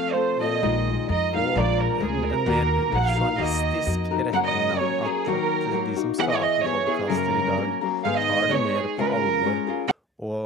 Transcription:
Already playing: F3 A3 C4 F4 A4 F5
0.14 A3 C4 F4 A4 C5
0.39 C4 F4 A4 D#5
0.62 A#1 A#2 D#3 G#3 D#4 F4 A#4
1.08 F2 G#3 D#4 F4 A#4 D#5
1.32 G#3 D#4 F4 A#4 F5
1.55 A#1 A#2 F3 G#3 D4 F4 A#4 D5
1.80 A#4
2.00 D2 G#3 D4 F4 G#4 A#4
2.26 A#4
2.46 D#2 D#3 A#3 D#4 F#4 A#4
2.91 A#1 A#3 D#4 F#4 A#4 F#5
3.06 F5
3.15 D#4 F#4 A#4
3.38 D#2 D#3 A#3 D#4 F#4 A#4 D#5
3.85 F2 A#3 D#4 F#4 A#4
4.11 D#4 F#4 A#4
4.32 F#2 C#3 F#3 A#3 C#4 A#4 F#5
4.46 D#5
4.79 F#3 A#3 C#4 A#4 C#5
5.03 F#3 A#3 C#4 G#4 A#4
5.26 D#3 F#3 A#3 D#4 F#4 A#4
5.72 F#3 A#3 D#4 F#4
5.96 A#3 D#4 F#4
6.18 E3 B3 E4 G#4 F#5
6.29 D#5
6.36 C#5
6.44 D#5
6.64 E3 B3 E4 G#4 C#5
6.87 B3 E4 G#4
7.09 F#2 C#3 F#3 A#3 C#4 A#4
7.56 F#3 A#3 C#4 A#4
7.81 F#3 A#3 C#4 A#4
8.04 G#2 D#3 G#3 B3 D#4 G#4 F5
8.17 D#5
8.50 G#3 B3 D#4 G#4 C#5
8.76 G#4
8.98 C#3 G#3 C#4 F4 G#4 A#4
9.05 B4
9.13 A#4
9.44 G#3 C#4 F4 G#4
9.67 C#4 F4 G#4
9.87 F#2

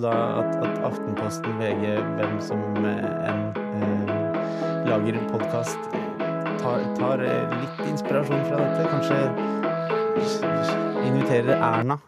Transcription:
0.11 A2 E3 G#3 C#4 E4 E5, high bongo, high timbale
0.37 E3 G#3 C#4 E4 E5
0.63 A2 E3 G#3 C#4 E4, high bongo, high timbale, low timbale, claves
0.90 G#3 C#4 E4 G#4 A4, high bongo
1.17 E3 E4 E5, muted steel-string acoustic guitar stroke, high bongo, high timbale
1.44 A3 G#4 A4, high bongo, high timbale, claves
1.68 A2 E3 G#3 C#4 E4, high bongo, low bongo, low timbale
1.95 E3 G#3 C#4 E4 E5, high bongo, high timbale
2.21 E2 B2 D3 G#3 B3 E4, high bongo, high timbale, claves
2.48 D3 G#3 B3 E4 G#4 B4
2.74 E2 B2 D3 G#3 B3 E4, high bongo, high timbale, low timbale
3.01 D3 E3 G#3 B3 E4 E5, high bongo
3.28 muted steel-string acoustic guitar stroke, high bongo, high timbale, claves
3.55 G#3 G#4 B4, high bongo, high timbale
3.81 E2 B2 D3 G#3 B3 E4, high bongo, low bongo, low timbale
4.07 D3 E3 G#3 B3 E4 E5, high bongo, high timbale, claves
4.34 A2 E3 G#3 C#4 E4 E5, high bongo, high timbale, long guiro
4.60 E3 G#3 C#4 E4 E5
4.86 A2 E3 G#3 C#4 E4, high bongo, high timbale, low timbale, short guiro, claves
5.13 G#3 C#4 E4 G#4 A4, high bongo, short guiro
5.40 E3 E4 E5, muted steel-string acoustic guitar stroke, high bongo, high timbale, long guiro
5.66 A3 G#4 A4, high bongo, high timbale, claves
5.93 A2 E3 G#3 C#4 E4, high bongo, low bongo, low timbale, short guiro
6.19 E3 G#3 C#4 E4 E5, high bongo, high timbale, short guiro
6.46 E2 B2 D3 G#3 B3 E4, high bongo, high timbale, long guiro, claves
6.72 D3 G#3 B3 E4 G#4 B4
6.98 E2 B2 D3 G#3 B3 E4, high bongo, high timbale, low timbale, short guiro
7.25 D3 E3 G#3 B3 E4 E5, high bongo, short guiro
7.51 muted steel-string acoustic guitar stroke, high bongo, high timbale, long guiro, claves
7.78 G#3 G#4 B4, high bongo, high timbale
8.04 E2 B2 D3 G#3 B3 E4, high bongo, low bongo, low timbale, short guiro
8.31 D3 E3 G#3 B3 E4 E5, high bongo, high timbale, short guiro, claves
8.57 A1 E3 G#3 C#4 E4 E5, high bongo, high conga, long guiro
8.84 E3 G#3 C#4 E4 E5, high bongo, high timbale
9.10 E3 G#3 C#4 E4, high bongo, high conga, high timbale, short guiro, claves
9.36 E2 G#3 C#4 E4 G#4 A4, high bongo, high conga, short guiro
9.63 E3 E4 E5, muted steel-string acoustic guitar stroke, high bongo, high conga, high timbale, long guiro
9.89 A3 G#4 A4, high conga, high timbale, claves
10.15 E2 E3 G#3 C#4 E4, high bongo, low bongo, high conga, short guiro
10.42 E3 G#3 C#4 E4 E5, high bongo, high timbale, short guiro
10.68 B2 D3 G#3 B3 E4, high bongo, high timbale, long guiro, claves
10.94 G#3 B3 E4 G#4 B4, high bongo, high conga
11.21 B2 D3 G#3 B3 E4, high bongo, high conga, high timbale, short guiro
11.47 B1 E3 G#3 B3 E4 E5, high bongo, high conga, short guiro
11.73 muted steel-string acoustic guitar stroke, high bongo, high conga, low conga, high timbale, long guiro, claves

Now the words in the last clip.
da at, at Aftenposten, VG, hvem som enn eh, lager podkast, tar, tar, litt inspirasjon fra dette. Kanskje inviterer Erna